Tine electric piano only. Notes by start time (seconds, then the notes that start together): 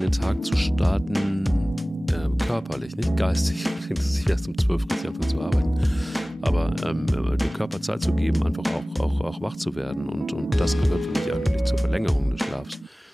Already playing: E3 F#3 G#3 A3 C#4
0.21 B3 E4
0.39 A3 D4
0.51 C#2 E3 G#3 B3 D#4
1.44 A2 E3 G#3
1.48 B3 C#4
3.02 E3 F#3 A3
3.07 C#4
4.89 G#3 C#4
5.21 B3 E4
5.39 A3 D4
5.51 C#2 E3 G#3 B3 D#4
6.43 A2 E3 G#3
6.48 B3 C#4
8.02 E3 F#3 A3
8.06 C#4
9.89 G#3 C#4
10.21 B3 E4
10.39 A3 D4
10.49 E3 G#3 B3
10.55 D#4